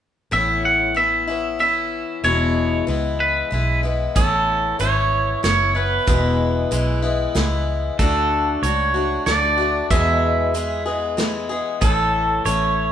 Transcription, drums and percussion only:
4.16 kick, closed hi-hat
4.80 closed hi-hat
5.44 snare, closed hi-hat
6.08 kick, closed hi-hat
6.71 closed hi-hat
7.35 snare, closed hi-hat
7.99 kick, closed hi-hat
8.63 closed hi-hat
9.27 snare, closed hi-hat
9.91 kick, closed hi-hat
10.55 closed hi-hat
11.18 snare, closed hi-hat
11.82 kick, closed hi-hat
12.46 closed hi-hat

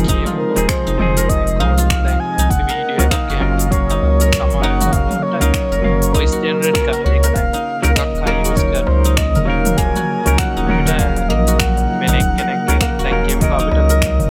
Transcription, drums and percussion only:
0.08 kick, open hi-hat, cabasa
0.26 mid tom, open hi-hat, cabasa
0.56 open hi-hat, cabasa
0.69 finger snap, kick, open hi-hat, cabasa
0.88 cabasa
0.99 mid tom
1.17 open hi-hat, cabasa
1.29 kick, open hi-hat, cabasa
1.47 open hi-hat, cabasa
1.78 open hi-hat, cabasa
1.90 finger snap, kick, open hi-hat, cabasa
2.08 open hi-hat, cabasa
2.38 open hi-hat, cabasa
2.50 kick, open hi-hat, cabasa
2.69 open hi-hat, cabasa
2.99 open hi-hat, cabasa
3.11 finger snap, kick, open hi-hat, cabasa
3.30 cabasa
3.59 open hi-hat, cabasa
3.72 kick, open hi-hat, cabasa
3.90 open hi-hat, cabasa
4.20 open hi-hat, cabasa
4.32 finger snap, kick, open hi-hat, cabasa
4.50 open hi-hat, cabasa
4.81 mid tom, open hi-hat, cabasa
4.93 kick, open hi-hat, cabasa
5.11 mid tom, open hi-hat, cabasa
5.41 open hi-hat, cabasa
5.54 finger snap, kick, open hi-hat, cabasa
5.72 cabasa
5.84 mid tom
6.02 open hi-hat, cabasa
6.14 kick, open hi-hat, cabasa
6.32 open hi-hat, cabasa
6.62 open hi-hat, cabasa
6.75 finger snap, kick, open hi-hat, cabasa
6.93 open hi-hat, cabasa
7.23 open hi-hat, cabasa
7.36 kick, open hi-hat, cabasa
7.53 open hi-hat, darbuka ka, cabasa
7.83 open hi-hat, cabasa
7.96 finger snap, kick, open hi-hat, cabasa
8.15 cabasa
8.44 open hi-hat, cabasa
8.57 kick, open hi-hat, darbuka dum, cabasa
8.75 open hi-hat, cabasa
8.87 darbuka ka, darbuka tek
9.04 open hi-hat, cabasa
9.17 finger snap, kick, open hi-hat, cabasa
9.35 open hi-hat, darbuka dum, cabasa
9.65 mid tom, open hi-hat, cabasa
9.78 kick, open hi-hat, cabasa
9.95 mid tom, open hi-hat, darbuka ka, darbuka tek, cabasa
10.26 open hi-hat, cabasa
10.38 finger snap, kick, open hi-hat, cabasa
10.57 cabasa
10.69 mid tom
10.85 open hi-hat, darbuka dum, cabasa
10.99 kick, open hi-hat, cabasa
11.16 open hi-hat, darbuka tek, cabasa
11.30 darbuka ka
11.47 open hi-hat, cabasa
11.60 finger snap, kick, open hi-hat, cabasa
11.77 open hi-hat, darbuka ka, cabasa
12.07 open hi-hat, darbuka tek, darbuka dum, cabasa
12.20 kick, open hi-hat, cabasa
12.38 open hi-hat, darbuka ka, cabasa
12.68 open hi-hat, cabasa
12.81 finger snap, kick, open hi-hat, cabasa
13.00 cabasa
13.29 open hi-hat, cabasa
13.41 kick, open hi-hat, darbuka dum, cabasa
13.59 open hi-hat, cabasa
13.71 darbuka ka, darbuka tek
13.89 open hi-hat, cabasa
14.02 finger snap, kick, open hi-hat, cabasa
14.20 open hi-hat, darbuka dum, cabasa

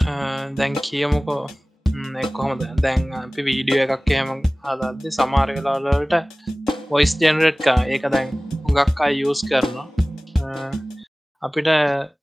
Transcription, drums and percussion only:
0.00 kick, closed hi-hat, muted conga, low conga
0.22 muted conga, high conga
0.37 closed hi-hat
0.56 closed hi-hat, high conga
0.75 cross-stick, closed hi-hat, muted conga
1.12 kick, closed hi-hat, high conga, low conga
1.30 cross-stick, closed hi-hat
1.48 closed hi-hat, muted conga
1.86 kick, closed hi-hat, high conga
2.04 closed hi-hat
2.22 cross-stick, closed hi-hat, muted conga, high conga
2.42 muted conga, high conga
2.60 closed hi-hat, low conga
2.78 kick, closed hi-hat
2.96 kick, closed hi-hat, muted conga, low conga
3.15 closed hi-hat, muted conga, high conga
3.32 closed hi-hat
3.52 closed hi-hat, high conga
3.70 cross-stick, closed hi-hat, muted conga
3.89 closed hi-hat, muted conga
4.07 kick, closed hi-hat, high conga, low conga
4.26 cross-stick, closed hi-hat
4.44 kick, closed hi-hat, muted conga
4.64 cross-stick
4.82 closed hi-hat, high conga
5.00 closed hi-hat
5.18 cross-stick, closed hi-hat, high conga
5.37 kick, closed hi-hat, muted conga, high conga
5.55 closed hi-hat, low conga
5.74 closed hi-hat
5.92 kick, closed hi-hat, muted conga
6.10 high conga
6.30 closed hi-hat
6.47 closed hi-hat, high conga
6.66 snare, closed hi-hat
7.03 kick, closed hi-hat, high conga, low conga
7.22 snare, closed hi-hat
7.40 closed hi-hat, muted conga
7.58 snare, closed hi-hat
7.77 kick, closed hi-hat, high conga
7.95 closed hi-hat
8.12 snare, closed hi-hat, muted conga, high conga
8.32 high conga
8.50 closed hi-hat, low conga
8.69 kick, closed hi-hat
8.87 kick, closed hi-hat, muted conga
9.06 high conga
9.25 closed hi-hat
9.43 closed hi-hat, high conga
9.61 snare, closed hi-hat
9.98 kick, closed hi-hat, high conga, low conga
10.17 closed hi-hat
10.36 kick, closed hi-hat
10.53 snare, closed hi-hat
10.72 closed hi-hat, high conga
10.90 closed hi-hat

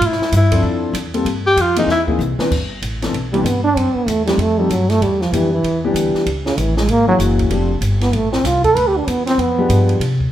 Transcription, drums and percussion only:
0.02 ride
0.12 snare
0.22 snare
0.32 hi-hat pedal, ride
0.52 kick, ride
0.95 hi-hat pedal, ride
1.14 ride
1.26 ride
1.57 hi-hat pedal, ride
1.76 ride
1.89 snare
2.08 kick
2.20 hi-hat pedal
2.39 snare
2.51 kick, crash
2.82 hi-hat pedal, ride
3.02 snare, ride
3.14 ride
3.34 ride
3.46 hi-hat pedal, ride
3.77 ride
4.08 hi-hat pedal, ride
4.27 snare, ride
4.39 ride
4.71 hi-hat pedal, ride
4.90 snare, ride
5.02 ride
5.21 snare
5.33 hi-hat pedal, ride
5.64 ride
5.96 hi-hat pedal, ride
6.15 snare
6.26 ride
6.46 snare
6.58 hi-hat pedal, ride
6.77 snare
6.89 ride
7.20 hi-hat pedal, ride
7.39 kick, ride
7.51 ride
7.82 hi-hat pedal, ride
8.01 snare, ride
8.13 ride
8.33 snare
8.45 snare, hi-hat pedal, ride
8.64 kick, ride
8.77 ride
9.08 hi-hat pedal, ride
9.27 snare, ride
9.39 ride
9.70 hi-hat pedal, ride
9.89 ride
10.01 ride
10.20 kick

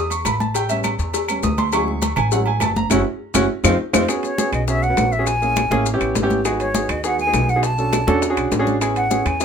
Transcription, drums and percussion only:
0.10 high conga, low agogo, maracas
0.25 cowbell, high conga, low timbale, low agogo, claves, maracas
0.40 high conga, maracas
0.54 cowbell, low agogo, maracas
0.69 high conga, low agogo, maracas
0.84 cowbell, high conga, low timbale, low agogo, claves, maracas
0.99 cowbell, high conga, maracas
1.14 cowbell, high conga, low agogo, maracas
1.28 high conga, low agogo, claves, maracas
1.43 cowbell, high conga, low timbale, maracas
1.58 cowbell, high conga, low agogo, maracas
1.72 cowbell, high conga, low agogo, claves, maracas
1.88 high conga
2.02 cowbell, high conga, low timbale, low agogo, maracas
2.16 high conga, low conga, low agogo, claves, maracas
2.32 cowbell, high conga, maracas
2.46 high conga, low agogo
2.60 cowbell, high conga, low timbale, low agogo, claves, maracas
2.76 high conga, maracas
2.90 cowbell, high conga, high timbale, claves, maracas
3.34 cowbell, high conga, high timbale, claves, maracas
3.64 cowbell, high conga, high timbale, claves, maracas
3.94 cowbell, high conga, high timbale, claves, maracas
4.08 high bongo, high conga, high timbale, claves, maracas
4.23 high conga, high timbale, maracas
4.38 high bongo, high conga, low timbale, maracas
4.53 high conga, high timbale, claves, maracas
4.68 high bongo, high conga, maracas
4.83 high conga, maracas
4.97 high bongo, low bongo, high conga, high timbale, low timbale, claves, maracas
5.12 high conga, maracas
5.27 high bongo, high conga, high timbale, maracas
5.42 high bongo, high conga, maracas
5.56 high bongo, high conga, high timbale, low timbale, claves, maracas
5.71 high conga, high timbale, maracas
5.86 high bongo, high conga, maracas
6.01 high conga, high timbale, claves, maracas
6.15 high bongo, low bongo, high conga, high timbale, low timbale, maracas
6.30 high bongo, high conga, maracas
6.45 high bongo, high conga, high timbale, claves, maracas
6.60 high conga, high timbale, maracas
6.75 high bongo, high conga, low timbale, maracas
6.89 high conga, high timbale, claves, maracas
7.04 high bongo, high conga, maracas
7.19 high conga, maracas
7.34 high bongo, low bongo, high conga, high timbale, low timbale, claves, maracas
7.49 high conga, maracas
7.63 high bongo, high conga, high timbale, maracas
7.78 high bongo, high conga, maracas
7.93 high bongo, high conga, high timbale, low timbale, claves, maracas
8.08 high conga, high timbale, maracas
8.22 high bongo, high conga, maracas
8.37 high bongo, high conga, high timbale, claves, maracas
8.52 high bongo, low bongo, high conga, high timbale, low timbale, maracas
8.67 high bongo, high conga, maracas
8.81 high bongo, high conga, high timbale, claves, maracas
8.96 high conga, high timbale, maracas
9.11 high bongo, high conga, low timbale, maracas
9.26 high conga, high timbale, claves, maracas
9.40 high bongo, high conga, maracas

